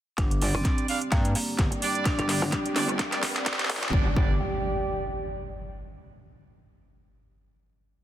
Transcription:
0.18 G1 G3 D4 G4 D5, kick, snare, closed hi-hat, riser
0.31 D4, closed hi-hat
0.41 G3 D4 D5, open hi-hat
0.55 G1 C4
0.65 kick, snare, closed hi-hat
0.78 D5, closed hi-hat
0.88 G3 D4 F5, open hi-hat
1.02 closed hi-hat
1.12 G2 A#3, kick, snare, closed hi-hat
1.22 G5, closed hi-hat
1.35 open hi-hat
1.59 G1, kick, snare, closed hi-hat
1.72 closed hi-hat
1.82 G3 D4 D5, open hi-hat
1.95 closed hi-hat
2.06 C4 D4, kick, snare, closed hi-hat
2.19 G1 D4, closed hi-hat
2.29 G3 D4 D5, snare, open hi-hat
2.42 G1 D4
2.52 D4, kick, snare, closed hi-hat
2.66 closed hi-hat
2.76 G1 G3 D4 D5, snare, open hi-hat
2.89 closed hi-hat
2.99 kick, snare, closed hi-hat
3.12 G3 D4 D5, snare, closed hi-hat
3.23 kick, snare, open hi-hat
3.36 snare, closed hi-hat
3.46 kick, snare, closed hi-hat
3.53 snare
3.59 snare, closed hi-hat
3.64 snare
3.70 A#1, snare, open hi-hat
3.76 snare
3.83 snare, closed hi-hat
3.88 snare
3.93 G1 G3 D4 G4 D5, kick, impact
4.01 D5
4.08 G5
4.16 G1 G3 D4 D5, kick

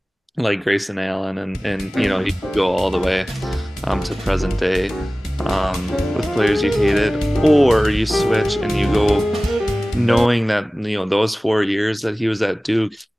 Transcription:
1.54 A#2, ride
1.69 muted upright bass stroke
1.79 G#2, hi-hat pedal, ride
1.93 C4 F4 A#4 D5, ride
2.04 G2, ride
2.28 F2, hi-hat pedal, ride
2.42 A3 D4 G4 C5, muted upright bass stroke
2.53 E2, ride
2.68 muted upright bass stroke
2.78 D2, hi-hat pedal, ride
2.92 G3 C4 F4 A4, ride
3.03 D#2, ride
3.17 muted upright bass stroke
3.27 C2, snare, hi-hat pedal, ride
3.42 G3 C4 F4 A4, kick, ride
3.52 D2, ride
3.77 C2, hi-hat pedal, ride
3.91 G3 C4 F4 A4, kick, ride
4.01 A1, ride
4.10 snare
4.18 snare
4.26 F1, hi-hat pedal, ride
4.40 F3 A#3 D#4 F4
4.51 G1, ride
4.64 muted upright bass stroke
4.75 A1, hi-hat pedal, ride
4.89 D#3 G#3 C#4 F#4, ride
5.00 B1
5.25 C#2, hi-hat pedal, ride
5.39 D3 G3 C4 F4, ride
5.49 A#1, snare, ride
5.64 kick
5.74 D2, hi-hat pedal, ride
5.88 C#3 D3 G3 C4 F4, ride
5.92 C#4
5.98 F2 D3, ride
6.03 D4
6.12 D#3 D#4
6.23 D#2 F3 F4, hi-hat pedal, ride
6.37 G3 G4, muted upright bass stroke, ride
6.47 D2 G#3 G#4, ride
6.63 A#3 A#4
6.72 C2 G#3, hi-hat pedal, ride
6.76 G#4
6.83 G3 G4, snare
6.90 D#3 D#4
6.96 A#1 D3 D4, ride
7.21 G#1, hi-hat pedal, ride
7.35 F3 A#3 D#4 G4, kick, ride
7.45 G1, ride
7.70 C2, hi-hat pedal, ride
7.85 ride
7.95 A#1
8.10 F3 G3 A#3 D#4 G4
8.19 G#1, hi-hat pedal, ride
8.34 ride
8.44 A#1 G#3, ride
8.49 G#4
8.61 F3 F4
8.69 C2, hi-hat pedal, ride
8.83 D3 G3 C4 F4, ride
8.94 D2, ride
9.08 G#3 G#4, kick, ride
9.18 F2, hi-hat pedal
9.33 snare
9.43 D#2 A#3 A#4, kick, crash
9.60 G3 G4
9.67 G#2, hi-hat pedal, ride
9.82 ride
9.92 G2, ride
10.08 C4 C5
10.16 F2, hi-hat pedal, ride

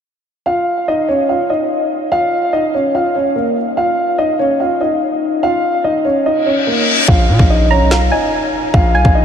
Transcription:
0.46 F4 F5
0.88 D#4 D#5
1.08 C#4 C#5
1.29 F4 F5
1.50 D#4 D#5
2.12 F4 F5
2.53 D#4 D#5
2.74 C#4 C#5
2.95 F4 F5
3.15 C#4 C#5
3.36 A#3 A#4
3.77 F4 F5
4.18 D#4 D#5
4.39 C#4 C#5
4.60 F4 F5
4.81 D#4 D#5
5.43 F4 F5
5.84 D#4 D#5
6.05 C#4 C#5
6.26 D#4 D#5, reverse cymbal
6.46 C#4 C#5
6.67 A#3 A#4
7.08 A#1 F4 F5, kick, impact
7.29 A#2
7.39 A#1, kick
7.50 D#4 D#5
7.70 C#4 C#5 A#5
7.81 B1
7.91 F4 F5, finger snap, snare
8.12 D#4 D#5 G#5
8.74 A#1 F4 F5, kick
8.95 B1 G#5
9.05 A#1, kick
9.15 D#4 D#5

